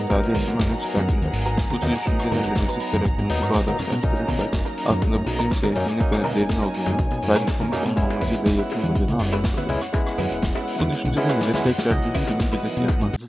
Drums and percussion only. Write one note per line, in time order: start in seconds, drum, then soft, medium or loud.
0.09 kick loud
0.09 closed hi-hat medium
0.09 cabasa soft
0.23 closed hi-hat soft
0.23 cabasa soft
0.34 kick medium
0.34 open hi-hat loud
0.34 high conga loud
0.34 cabasa medium
0.47 closed hi-hat medium
0.47 cabasa soft
0.59 kick loud
0.59 snare loud
0.59 closed hi-hat medium
0.59 cabasa medium
0.71 closed hi-hat soft
0.71 cabasa soft
0.83 open hi-hat loud
0.83 cabasa medium
0.96 closed hi-hat medium
0.96 high conga medium
0.96 cabasa soft
1.08 kick loud
1.08 closed hi-hat medium
1.08 cabasa soft
1.22 closed hi-hat soft
1.22 cabasa soft
1.33 open hi-hat loud
1.33 cabasa medium
1.46 closed hi-hat medium
1.46 cabasa soft
1.57 kick loud
1.57 snare loud
1.57 closed hi-hat medium
1.57 cabasa soft
1.70 closed hi-hat soft
1.70 high conga loud
1.70 cabasa soft
1.82 open hi-hat loud
1.82 low conga medium
1.82 cabasa medium
1.95 cross-stick medium
1.95 closed hi-hat medium
1.95 cabasa soft
2.07 kick loud
2.07 closed hi-hat medium
2.07 cabasa medium
2.19 cross-stick medium
2.19 closed hi-hat soft
2.19 cabasa soft
2.31 open hi-hat loud
2.31 high conga medium
2.31 cabasa medium
2.44 closed hi-hat medium
2.44 cabasa soft
2.55 kick loud
2.55 snare loud
2.55 closed hi-hat medium
2.55 cabasa medium
2.69 closed hi-hat soft
2.69 cabasa soft
2.80 open hi-hat medium
2.80 cabasa medium
2.93 closed hi-hat medium
2.93 high conga medium
2.93 cabasa soft
3.05 kick loud
3.05 closed hi-hat medium
3.05 cabasa soft
3.18 closed hi-hat soft
3.18 cabasa soft
3.29 open hi-hat loud
3.29 cabasa medium
3.42 cross-stick medium
3.42 closed hi-hat medium
3.42 cabasa soft
3.54 kick loud
3.54 snare loud
3.54 closed hi-hat medium
3.54 cabasa soft
3.67 closed hi-hat soft
3.67 high conga medium
3.67 cabasa soft
3.79 cross-stick medium
3.79 open hi-hat loud
3.79 low conga medium
3.79 cabasa medium
3.92 closed hi-hat medium
3.92 cabasa soft
4.03 kick loud
4.03 closed hi-hat medium
4.03 high bongo soft
4.03 cabasa medium
4.15 closed hi-hat soft
4.15 cabasa soft
4.28 kick medium
4.28 open hi-hat loud
4.28 high conga medium
4.28 cabasa medium
4.40 closed hi-hat medium
4.40 high bongo medium
4.40 cabasa soft
4.53 kick loud
4.53 snare loud
4.53 closed hi-hat medium
4.53 cabasa medium
4.65 closed hi-hat soft
4.65 high bongo soft
4.65 cabasa soft
4.77 open hi-hat medium
4.77 cabasa medium
4.89 closed hi-hat medium
4.89 high conga medium
4.89 cabasa soft
5.02 kick loud
5.02 closed hi-hat medium
5.02 high bongo medium
5.02 cabasa soft
5.14 closed hi-hat soft
5.14 cabasa soft
5.26 open hi-hat loud
5.26 high bongo soft
5.26 cabasa medium
5.39 closed hi-hat medium
5.39 cabasa soft
5.51 kick loud
5.51 snare medium
5.51 closed hi-hat medium
5.51 cabasa soft
5.64 closed hi-hat soft
5.64 high bongo medium
5.64 high conga medium
5.64 cabasa soft
5.75 open hi-hat loud
5.75 low conga medium
5.75 cabasa medium
5.88 cross-stick medium
5.88 closed hi-hat medium
5.88 high bongo soft
5.88 cabasa soft
6.00 kick loud
6.00 closed hi-hat medium
6.00 cabasa medium
6.12 cross-stick medium
6.12 closed hi-hat soft
6.12 cabasa soft
6.24 open hi-hat loud
6.24 high bongo medium
6.24 high conga medium
6.24 cabasa loud
6.37 closed hi-hat medium
6.37 cabasa soft
6.49 kick loud
6.49 snare loud
6.49 closed hi-hat medium
6.49 high bongo medium
6.49 cabasa medium
6.62 closed hi-hat soft
6.62 cabasa soft
6.74 open hi-hat medium
6.74 cabasa medium
6.86 closed hi-hat medium
6.86 high bongo medium
6.86 high conga medium
6.86 cabasa soft
6.98 kick loud
6.98 closed hi-hat medium
6.98 cabasa soft
7.11 closed hi-hat soft
7.11 high bongo medium
7.11 cabasa soft
7.22 open hi-hat loud
7.22 cabasa medium
7.35 cross-stick medium
7.35 closed hi-hat medium
7.35 cabasa soft
7.47 kick loud
7.47 snare loud
7.47 closed hi-hat medium
7.47 high bongo medium
7.47 cabasa medium
7.61 closed hi-hat soft
7.61 high conga medium
7.61 cabasa soft
7.72 cross-stick medium
7.72 open hi-hat loud
7.72 high bongo soft
7.72 low conga medium
7.72 cabasa medium
7.84 closed hi-hat medium
7.84 cabasa soft
7.96 kick loud
7.96 closed hi-hat medium
7.96 cabasa soft
8.10 closed hi-hat soft
8.10 high bongo medium
8.10 cabasa soft
8.21 kick medium
8.21 open hi-hat loud
8.21 high conga medium
8.21 cabasa medium
8.34 closed hi-hat medium
8.34 high bongo medium
8.34 cabasa soft
8.45 kick loud
8.45 snare loud
8.45 closed hi-hat medium
8.45 cabasa medium
8.59 closed hi-hat soft
8.59 cabasa soft
8.70 open hi-hat medium
8.70 high bongo medium
8.70 cabasa medium
8.84 closed hi-hat medium
8.84 high conga medium
8.84 cabasa soft
8.95 kick loud
8.95 closed hi-hat medium
8.95 high bongo soft
8.95 cabasa medium
9.08 closed hi-hat soft
9.08 cabasa soft
9.19 open hi-hat loud
9.19 cabasa medium
9.33 closed hi-hat medium
9.33 high bongo medium
9.33 cabasa soft
9.44 kick loud
9.44 snare loud
9.44 closed hi-hat medium
9.44 cabasa medium
9.57 closed hi-hat soft
9.57 high bongo medium
9.57 high conga medium
9.57 cabasa soft
9.69 open hi-hat medium
9.69 low conga medium
9.69 cabasa loud
9.81 cross-stick medium
9.81 closed hi-hat medium
9.81 cabasa soft
9.93 kick loud
9.93 closed hi-hat medium
9.93 high bongo medium
9.93 cabasa medium
10.06 cross-stick medium
10.06 closed hi-hat soft
10.06 cabasa soft
10.18 open hi-hat loud
10.18 high bongo soft
10.18 high conga medium
10.18 cabasa medium
10.32 closed hi-hat medium
10.32 cabasa soft
10.42 kick loud
10.42 snare loud
10.42 closed hi-hat medium
10.42 cabasa medium
10.55 closed hi-hat soft
10.55 high bongo medium
10.55 cabasa soft
10.67 open hi-hat medium
10.67 cabasa medium
10.80 closed hi-hat medium
10.80 high bongo medium
10.80 high conga medium
10.80 cabasa soft
10.92 closed hi-hat medium
10.92 cabasa soft
11.04 closed hi-hat soft
11.04 cabasa soft
11.16 open hi-hat loud
11.16 high bongo medium
11.16 cabasa medium
11.29 cross-stick medium
11.29 closed hi-hat medium
11.29 cabasa soft
11.41 snare loud
11.41 closed hi-hat medium
11.41 high bongo medium
11.41 cabasa soft
11.53 snare medium
11.53 closed hi-hat soft
11.53 high conga medium
11.53 cabasa soft
11.66 open hi-hat medium
11.66 low conga medium
11.66 cabasa medium
11.78 snare loud
11.78 closed hi-hat medium
11.78 high bongo medium
11.78 cabasa soft
11.91 kick loud
11.91 closed hi-hat medium
11.91 high bongo medium
11.91 cabasa soft
12.02 closed hi-hat soft
12.02 cabasa soft
12.14 kick medium
12.14 open hi-hat loud
12.14 high conga medium
12.14 cabasa medium
12.27 closed hi-hat medium
12.27 high bongo medium
12.27 cabasa soft
12.39 kick loud
12.39 snare loud
12.39 closed hi-hat medium
12.39 cabasa medium
12.52 closed hi-hat soft
12.52 high bongo medium
12.52 cabasa soft
12.64 open hi-hat medium
12.64 cabasa medium
12.77 closed hi-hat medium
12.77 high conga medium
12.77 cabasa soft
12.88 kick loud
12.88 closed hi-hat medium
12.88 high bongo medium
12.88 cabasa soft
13.01 closed hi-hat soft
13.01 cabasa soft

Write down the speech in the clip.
sade yaşamı öne çıkartırlar. Bu tür düşüncelerle Recep karakterimizi bağdaşlaştırırsak aslında bu film serisinin ne kadar derin olduğunu, sadece komik olma amacıyla yapılmadığını anlamış oluruz. Bu düşünceler ile tekrar bir film gecesi yapmanızı